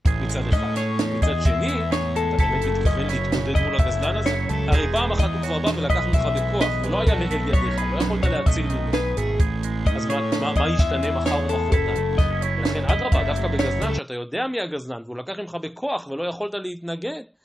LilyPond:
<<
  \new Staff \with { instrumentName = "Clean electric guitar" } { \time 5/4 \key a \lydian \tempo 4 = 129 r4 dis''8 cis''4 dis''8 e''4 cis''8 a'8 | a'4 dis''8 cis''4 dis''8 e''4 cis''8 a'8 | gis'4 dis''8 cis''4 dis''8 e''4 dis''8 b'8 | a'4 cis''8 b'4 cis''8 dis''4 b'8 gis'8 |
r4 dis''8 cis''4 dis''8 e''4 cis''8 a'8 | a'4 dis''8 cis''4 dis''8 e''4 cis''8 a'8 | }
  \new Staff \with { instrumentName = "Clean electric guitar" } { \time 5/4 \key a \lydian << { gis'8 gis8 cis'8 gis'4 gis'8 gis4 gis'8 gis8 | e'8 a8 cis'8 e'4 e'8 a4 e'8 a8 | <e gis dis' gis'>8 gis4 fis'4 b'8 gis4 b'8 gis8 | fis'8 a8 b16 cis'16 gis'4 fis'8 a4 gis'8 a8 |
gis'8 gis8 cis'8 gis'4 gis'8 gis4 gis'8 gis8 | e'8 a8 b16 cis'16 e'4 e'8 a4 e'8 a8 | } \\ { a,2 e,4. e8 a,4 | fis,2 cis4. fis8 fis,4 | e,2 b,4. e8 e,4 | b,2 fis,4. dis8 b,4 |
a,2 e,4. e8 a,4 | fis,2 cis4. fis8 fis,4 | } >> }
  \new Staff \with { instrumentName = "Picked electric bass" } { \clef bass \time 5/4 \key a \lydian a,,4 a,4. e,8 e,2 | fis,,8 fis,,8 fis,,4. fis,,16 r16 fis,,4. cis,8 | e,,4 e,4. b,,8 b,,2 | b,,8 b,,8 b,,4. b,,16 r16 b,,4. gis,,8 |
a,,4 a,4. e,8 e,2 | fis,,8 fis,,8 fis,,4. fis,,16 r16 fis,,4. cis,8 | }
  \new DrumStaff \with { instrumentName = "Drums" } \drummode { \time 5/4 <hh bd>8 hh8 <hh bd>8 <hh sn>8 <hh sn>8 <hh bd>8 <hh bd>8 hh8 <hh sn>8 hh8 | <hh bd>8 hh8 <hh bd>8 <hh sn>8 <hh sn>8 <hh bd>8 <hh bd>8 hh8 <hh sn>8 hh8 | <hh bd>8 hh8 <hh bd>8 hh8 <hh sn>8 <hh bd>8 <hh bd>8 hh8 <hh sn>8 hh8 | <hh bd>8 hh8 <hh bd>8 hh8 <hh sn>8 <hh bd>8 <hh bd>8 hh8 <hh sn>8 hh8 |
<hh bd>8 hh8 <hh bd>8 hh8 <hh sn>8 <hh bd>8 <hh bd sn>8 hh8 <hh sn>8 hh8 | <hh bd>8 hh8 <hh bd sn>8 hh8 <hh sn>8 <hh bd>8 <hh bd>8 hh8 <hh sn>8 hh8 | }
>>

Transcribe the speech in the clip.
מצד אחד. מצד שני, אתה באמת מתכוון להתמודד מול הגזלן הזה? הרי פעם אחת הוא כבר בא ולקח ממך בכוח, ולא היה לאל ידיך, לא יכולת להציל ממנו. אז מה, מה, מה ישתנה מחר ומחרתיים? ולכן אדרבה, דווקא בגזלן, שאתה יודע מי הגזלן, והוא לקח ממך בכוח ולא יכולת להתנגד,